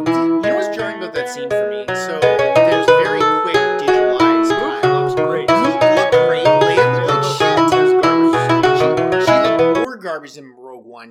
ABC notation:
X:1
M:3/4
L:1/16
Q:1/4=93
K:E
V:1 name="Lute"
E12 | B, C D G B G A2 G2 F2 | E2 G2 F4 E C D C | B,2 D G B2 A2 G E F2 |
E2 G E F4 E4 |]
V:2 name="Lute" clef=bass
E,2 G,2 A,2 B,2 G,2 F,2 | G,2 E,2 D,4 F,2 G,2 | A,4 C,2 D,2 E,2 F,2 | D,2 C,2 B,,2 C,2 D,4 |
E,2 B,,2 C, D, E, F, G, A, B, C |]